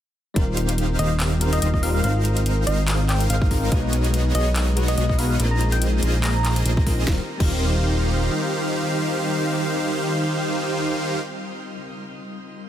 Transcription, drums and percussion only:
0.36 kick loud
0.36 closed hi-hat medium
0.57 closed hi-hat medium
0.69 closed hi-hat medium
0.78 closed hi-hat medium
0.99 closed hi-hat medium
1.20 clap loud
1.20 closed hi-hat medium
1.41 closed hi-hat medium
1.53 closed hi-hat medium
1.62 closed hi-hat medium
1.74 kick medium
1.83 open hi-hat medium
2.04 closed hi-hat medium
2.25 closed hi-hat medium
2.37 closed hi-hat medium
2.46 closed hi-hat medium
2.67 closed hi-hat medium
2.88 clap loud
2.88 closed hi-hat medium
3.09 clap medium
3.09 closed hi-hat medium
3.21 closed hi-hat medium
3.30 closed hi-hat medium
3.42 kick loud
3.51 kick medium
3.51 open hi-hat medium
3.72 kick loud
3.72 closed hi-hat medium
3.93 closed hi-hat medium
4.04 closed hi-hat medium
4.14 closed hi-hat medium
4.35 closed hi-hat medium
4.56 clap loud
4.56 closed hi-hat medium
4.77 closed hi-hat medium
4.88 closed hi-hat medium
4.98 closed hi-hat medium
5.09 kick medium
5.19 open hi-hat medium
5.40 closed hi-hat medium
5.61 closed hi-hat medium
5.72 closed hi-hat medium
5.82 closed hi-hat medium
6.03 closed hi-hat medium
6.24 clap loud
6.24 closed hi-hat medium
6.45 clap medium
6.45 closed hi-hat medium
6.56 closed hi-hat medium
6.66 closed hi-hat medium
6.77 kick loud
6.87 kick medium
6.87 open hi-hat medium
7.08 kick loud
7.08 snare medium
7.40 kick loud
7.40 crash medium

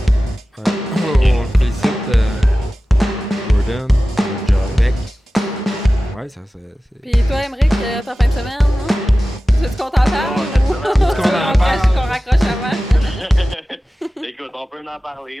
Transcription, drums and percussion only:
0.08 kick loud
0.08 closed hi-hat medium
0.26 closed hi-hat medium
0.37 closed hi-hat medium
0.57 closed hi-hat soft
0.67 snare loud
0.67 clap medium
0.86 closed hi-hat soft
0.96 snare medium
0.96 closed hi-hat medium
1.15 kick medium
1.15 closed hi-hat medium
1.25 kick medium
1.25 closed hi-hat medium
1.45 closed hi-hat soft
1.55 kick medium
1.55 closed hi-hat medium
1.74 closed hi-hat medium
1.84 snare loud
1.84 clap medium
2.03 closed hi-hat soft
2.14 kick loud
2.14 open hi-hat medium
2.33 closed hi-hat medium
2.43 kick loud
2.43 closed hi-hat medium
2.62 closed hi-hat medium
2.72 closed hi-hat medium
2.91 kick medium
2.91 closed hi-hat soft
3.01 snare loud
3.01 clap loud
3.21 closed hi-hat soft
3.31 snare medium
3.31 closed hi-hat medium
3.50 kick loud
3.50 closed hi-hat medium
3.60 closed hi-hat medium
3.79 closed hi-hat soft
3.90 kick medium
3.90 closed hi-hat medium
4.09 closed hi-hat medium
4.18 snare loud
4.18 clap loud
4.38 closed hi-hat soft
4.48 kick loud
4.48 open hi-hat medium
4.67 closed hi-hat medium
4.78 kick loud
4.78 closed hi-hat medium
4.78 tambourine medium
4.96 closed hi-hat medium
5.07 closed hi-hat medium
5.07 tambourine medium
5.26 closed hi-hat soft
5.36 snare loud
5.36 clap loud
5.36 tambourine loud
5.56 closed hi-hat soft
5.66 snare medium
5.66 open hi-hat medium
5.85 kick medium
5.85 closed hi-hat medium
7.13 kick loud
7.13 closed hi-hat medium
7.13 tambourine medium
7.32 closed hi-hat medium
7.43 closed hi-hat medium
7.43 tambourine medium
7.62 kick loud
7.62 closed hi-hat soft
7.72 snare loud
7.72 clap medium
7.72 tambourine loud
7.91 closed hi-hat soft
8.02 open hi-hat medium
8.21 kick medium
8.21 closed hi-hat medium
8.31 closed hi-hat medium
8.31 tambourine medium
8.50 closed hi-hat soft
8.60 kick medium
8.60 closed hi-hat medium
8.60 tambourine medium
8.80 closed hi-hat medium
8.90 snare loud
8.90 clap loud
8.90 tambourine loud
9.09 kick loud
9.09 closed hi-hat soft
9.19 open hi-hat medium
9.19 tambourine medium
9.38 closed hi-hat medium
9.48 kick loud
9.48 closed hi-hat medium
9.48 tambourine medium
9.67 closed hi-hat medium
9.78 closed hi-hat medium
9.78 tambourine medium
9.97 kick loud
9.97 closed hi-hat soft
10.07 snare loud
10.07 clap loud
10.07 tambourine loud
10.26 closed hi-hat soft
10.36 snare medium
10.36 open hi-hat medium
10.56 kick medium
10.56 closed hi-hat medium
10.66 closed hi-hat medium
10.66 tambourine medium
10.85 closed hi-hat soft
10.96 kick medium
10.96 closed hi-hat medium
10.96 tambourine medium
11.15 closed hi-hat medium
11.25 snare loud
11.25 clap medium
11.25 tambourine loud
11.44 closed hi-hat soft
11.54 kick loud
11.54 open hi-hat medium
11.54 tambourine medium
11.73 closed hi-hat medium
11.84 kick loud
11.84 closed hi-hat medium
11.84 tambourine medium
12.03 closed hi-hat medium
12.13 closed hi-hat medium
12.13 tambourine medium
12.32 kick loud
12.32 closed hi-hat soft
12.42 snare loud
12.42 clap loud
12.42 tambourine loud
12.62 closed hi-hat soft
12.72 snare medium
12.72 open hi-hat medium
12.91 kick medium
12.91 closed hi-hat medium
13.01 closed hi-hat medium
13.01 tambourine medium
13.21 closed hi-hat soft
13.31 kick medium
13.31 closed hi-hat medium
13.31 tambourine medium
13.50 closed hi-hat medium

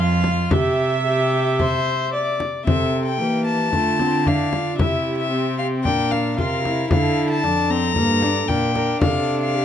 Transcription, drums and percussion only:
0.24 frame drum soft
0.51 frame drum medium
1.59 frame drum soft
2.40 frame drum soft
2.67 frame drum medium
3.73 frame drum soft
3.99 frame drum soft
4.26 frame drum soft
4.53 frame drum soft
4.79 frame drum medium
5.85 frame drum soft
6.12 frame drum soft
6.38 frame drum soft
6.65 frame drum soft
6.91 frame drum medium
7.96 frame drum soft
8.22 frame drum soft
8.49 frame drum soft
8.76 frame drum soft
9.01 frame drum medium

